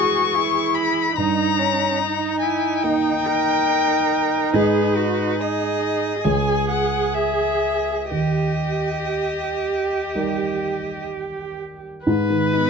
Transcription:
Already playing: E2 G#3 E4 F#4 G#4 B4 C#6
0.34 E4
0.75 B5
1.16 G2 D#4 A#5
1.59 C#4
1.99 D#4
2.40 E4 G#5
2.82 A#3 D#4 D#5 G5
3.26 A#4
4.53 G#2 G#3 G#4 B4 D#5
4.97 F#4
5.40 G#4 D#5
6.23 C#2 G#3 G#4 C#5 G#5
6.70 F#5
7.14 E5
8.10 D#2 G4 D#5
10.15 G3 D#4 A#4
12.04 G#2 B4
12.30 D#3
12.53 B3 D#4 B5

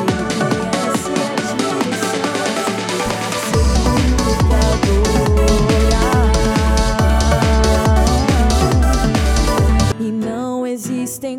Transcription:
Already playing: riser
0.08 D2 D3 F#4 A4 D5 F#5, kick, snare, closed hi-hat
0.19 A3, closed hi-hat
0.30 snare, open hi-hat
0.41 F#4 D5 F#5, closed hi-hat, mid tom
0.51 A3, kick, snare, closed hi-hat
0.62 closed hi-hat
0.73 F#4 C#5 E5, snare, open hi-hat
0.84 A3, closed hi-hat
0.94 kick, snare, closed hi-hat
1.05 F#4 D5, closed hi-hat
1.16 A3, snare, open hi-hat, mid tom
1.27 closed hi-hat
1.38 F#4 D5 F#5, kick, snare, closed hi-hat
1.48 A3, closed hi-hat
1.59 G4 E5, snare, open hi-hat
1.70 F#4, closed hi-hat, mid tom
1.81 G2 G3 A3 D4, kick, snare, closed hi-hat
1.91 E5 G5, snare, closed hi-hat
2.02 G4, snare, open hi-hat
2.13 A3, snare, closed hi-hat, mid tom
2.24 D5 F#5, kick, snare, closed hi-hat
2.35 G4, snare, open hi-hat
2.46 A3, snare, open hi-hat
2.56 G4 E5, snare, closed hi-hat
2.67 G4, kick, snare, closed hi-hat, mid tom, swell
2.78 A3, snare, closed hi-hat
2.89 B4 D5, snare, open hi-hat, mid tom
3.00 G5, snare, closed hi-hat
3.10 A3, kick, snare, closed hi-hat
3.21 snare, closed hi-hat
3.32 D5, snare, open hi-hat, mid tom
3.43 A3, snare, closed hi-hat
3.53 F#3 B3 D4 B4 D5, kick, closed hi-hat, crash, tambourine, impact
3.65 closed hi-hat
3.75 B1 F#4, open hi-hat, ride, tambourine
3.86 B3 B4 D5, closed hi-hat, mid tom, tambourine
3.97 kick, snare, closed hi-hat, tambourine
4.08 F#4, closed hi-hat, tambourine
4.18 B1 B3 A4 C#5, open hi-hat, ride, tambourine
4.29 closed hi-hat, tambourine
4.40 F#4, kick, closed hi-hat, tambourine
4.50 B3 D4 B4, closed hi-hat
4.61 B1, open hi-hat, mid tom, ride, tambourine
4.72 F#4, closed hi-hat, tambourine
4.83 B3 B4 D5, kick, snare, closed hi-hat, tambourine
4.94 closed hi-hat
5.05 B1 F#4 A4 C#5, open hi-hat, ride, tambourine
5.15 B3, closed hi-hat, mid tom, tambourine
5.26 C#4 E4 A4, kick, closed hi-hat, tambourine
5.37 E4 C#5 E5, closed hi-hat
5.48 F#1 A3, open hi-hat, ride, tambourine
5.59 closed hi-hat, mid tom, tambourine
5.69 E4 C#5 E5, kick, snare, closed hi-hat, tambourine
5.80 A3, open hi-hat, tambourine
5.91 F#1, open hi-hat, ride, tambourine
6.02 E4 A4 C#5, closed hi-hat, tambourine
6.13 A3, kick, closed hi-hat, mid tom, tambourine
6.23 closed hi-hat
6.34 F#1 E4 A4 C#5, open hi-hat, mid tom, ride, tambourine
6.45 A3, closed hi-hat, tambourine
6.56 kick, snare, closed hi-hat, tambourine
6.66 E4, closed hi-hat
6.77 F#1 A3, open hi-hat, mid tom, ride, tambourine
6.88 closed hi-hat, tambourine
6.99 D3 D4 F#4 A4 D5 F#5, kick, closed hi-hat, tambourine
7.10 A3, closed hi-hat
7.20 D2, open hi-hat, ride, tambourine
7.31 F#4 D5 F#5, closed hi-hat, mid tom, tambourine
7.42 A3, kick, snare, closed hi-hat, tambourine
7.53 closed hi-hat, tambourine
7.64 D2 F#4 C#5 E5, open hi-hat, ride, tambourine
7.75 A3, closed hi-hat, tambourine
7.85 kick, closed hi-hat, tambourine
7.96 F#4 D5, closed hi-hat
8.07 D2 A3, open hi-hat, mid tom, ride, tambourine
8.18 closed hi-hat, tambourine
8.28 F#4 D5 F#5, kick, snare, closed hi-hat, tambourine
8.39 A3, closed hi-hat
8.50 D2 G4 E5, open hi-hat, ride, tambourine
8.61 F#4, closed hi-hat, mid tom, tambourine
8.72 A3 G4, kick, closed hi-hat, tambourine
8.82 E5 G5, closed hi-hat
8.93 G1 G4, open hi-hat, ride, tambourine
9.04 A3, closed hi-hat, mid tom, tambourine
9.15 D5 F#5, kick, snare, closed hi-hat, tambourine
9.25 G4, open hi-hat, tambourine
9.36 G1 A3, open hi-hat, ride, tambourine
9.47 B4 D5, closed hi-hat, tambourine
9.58 G4, kick, closed hi-hat, mid tom, tambourine
9.69 A3, closed hi-hat
9.79 G2 B4 D5, open hi-hat, mid tom, ride, tambourine

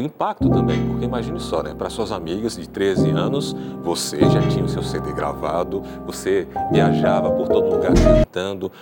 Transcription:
0.41 C2 C3
0.46 F3 A#3
0.52 G4
2.96 D#3 G3 C4 G4
4.21 C2 C3 D#3 F3 G#3 G4
6.56 G5
6.71 D#3 F3 A#3 G#4
6.79 F5
7.03 D#5
7.25 C5
7.50 A#4
7.72 G#4
7.88 C3 F3
7.94 F1 A#2, brush sweep, snare
7.99 D#4
8.05 D#5

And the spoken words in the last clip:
um impacto também, porque imagine só, né, para suas amigas de 13 anos, você já tinha o seu CD gravado, você viajava por todo lugar cantando.